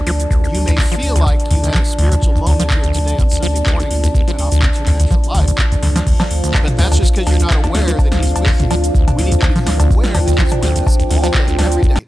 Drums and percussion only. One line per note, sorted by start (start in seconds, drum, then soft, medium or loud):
0.07 open hi-hat loud
0.20 closed hi-hat medium
0.20 shaker medium
0.31 kick loud
0.31 shaker medium
0.44 shaker soft
0.55 open hi-hat loud
0.68 closed hi-hat medium
0.68 shaker medium
0.78 kick loud
0.78 clap loud
0.78 shaker medium
0.92 closed hi-hat medium
0.92 shaker soft
1.03 open hi-hat loud
1.16 closed hi-hat medium
1.16 shaker medium
1.27 kick loud
1.27 shaker medium
1.40 closed hi-hat medium
1.40 shaker soft
1.51 open hi-hat loud
1.64 closed hi-hat medium
1.64 shaker medium
1.74 kick loud
1.74 clap loud
1.74 shaker medium
1.88 closed hi-hat soft
1.88 shaker soft
1.99 open hi-hat loud
2.12 closed hi-hat medium
2.12 shaker medium
2.23 kick loud
2.23 shaker medium
2.36 shaker soft
2.47 open hi-hat loud
2.60 closed hi-hat medium
2.60 shaker medium
2.70 kick medium
2.70 clap loud
2.70 shaker medium
2.84 closed hi-hat medium
2.84 shaker soft
2.95 open hi-hat loud
3.08 closed hi-hat medium
3.08 shaker medium
3.19 kick loud
3.19 shaker medium
3.32 closed hi-hat medium
3.32 shaker soft
3.43 open hi-hat loud
3.56 closed hi-hat medium
3.56 shaker medium
3.66 kick loud
3.66 clap loud
3.66 shaker medium
3.80 closed hi-hat soft
3.80 shaker soft
3.91 open hi-hat loud
4.04 closed hi-hat medium
4.04 shaker medium
4.15 kick loud
4.15 shaker medium
4.28 closed hi-hat soft
4.28 shaker soft
4.39 open hi-hat loud
4.52 closed hi-hat medium
4.52 shaker medium
4.62 kick loud
4.62 clap loud
4.62 shaker medium
4.76 closed hi-hat medium
4.76 shaker soft
4.86 clap soft
4.86 open hi-hat loud
5.00 closed hi-hat medium
5.00 shaker medium
5.11 kick loud
5.11 shaker medium
5.24 closed hi-hat medium
5.24 shaker soft
5.35 open hi-hat loud
5.48 closed hi-hat medium
5.48 shaker medium
5.58 kick loud
5.58 clap loud
5.58 shaker medium
5.72 closed hi-hat soft
5.72 shaker soft
5.83 snare medium
5.83 open hi-hat loud
5.96 snare medium
5.96 closed hi-hat medium
5.96 shaker medium
6.07 kick loud
6.07 crash loud
6.07 shaker medium
6.20 snare medium
6.20 cowbell medium
6.20 shaker soft
6.31 open hi-hat loud
6.44 closed hi-hat medium
6.44 shaker medium
6.54 kick loud
6.54 clap loud
6.54 cowbell medium
6.54 shaker medium
6.68 closed hi-hat medium
6.68 mid tom loud
6.68 shaker soft
6.79 snare medium
6.79 open hi-hat loud
6.92 closed hi-hat medium
6.92 cowbell medium
6.92 shaker medium
7.03 kick loud
7.03 shaker medium
7.16 closed hi-hat medium
7.16 shaker soft
7.27 snare soft
7.27 open hi-hat loud
7.27 cowbell medium
7.40 closed hi-hat medium
7.40 shaker medium
7.50 kick loud
7.50 clap loud
7.50 shaker medium
7.64 closed hi-hat soft
7.64 cowbell medium
7.64 shaker soft
7.75 snare medium
7.75 open hi-hat loud
7.88 closed hi-hat medium
7.88 shaker medium
7.99 kick loud
7.99 cowbell medium
7.99 shaker medium
8.12 snare medium
8.12 shaker soft
8.23 open hi-hat loud
8.36 closed hi-hat medium
8.36 cowbell medium
8.36 shaker medium
8.46 kick loud
8.46 clap loud
8.46 shaker medium
8.60 closed hi-hat medium
8.60 mid tom medium
8.60 shaker soft
8.71 open hi-hat loud
8.71 cowbell medium
8.84 closed hi-hat medium
8.84 shaker medium
8.95 kick loud
8.95 shaker medium
9.08 closed hi-hat medium
9.08 mid tom medium
9.08 cowbell medium
9.08 shaker soft
9.19 snare soft
9.19 open hi-hat loud
9.32 closed hi-hat medium
9.32 shaker medium
9.42 kick loud
9.42 clap loud
9.42 cowbell medium
9.42 shaker medium
9.56 closed hi-hat soft
9.56 mid tom medium
9.56 shaker soft
9.67 snare medium
9.67 open hi-hat loud
9.80 closed hi-hat medium
9.80 cowbell medium
9.80 shaker medium
9.91 kick loud
9.91 shaker medium
10.04 snare medium
10.04 shaker soft
10.15 open hi-hat loud
10.15 cowbell medium
10.28 closed hi-hat medium
10.28 shaker medium
10.38 kick loud
10.38 clap loud
10.38 shaker medium
10.52 closed hi-hat medium
10.52 mid tom medium
10.52 cowbell medium
10.52 shaker soft
10.63 snare medium
10.63 open hi-hat loud
10.76 closed hi-hat medium
10.76 shaker medium
10.87 kick loud
10.87 cowbell medium
10.87 shaker medium
11.00 closed hi-hat medium
11.00 shaker soft
11.11 snare soft
11.11 open hi-hat loud
11.24 closed hi-hat medium
11.24 cowbell medium
11.24 shaker medium
11.34 kick loud
11.34 clap loud
11.34 shaker medium
11.48 closed hi-hat soft
11.48 shaker soft
11.59 snare medium
11.59 open hi-hat loud
11.59 cowbell medium
11.72 closed hi-hat medium
11.72 shaker medium
11.83 kick loud
11.83 shaker medium
11.96 snare medium
11.96 cowbell medium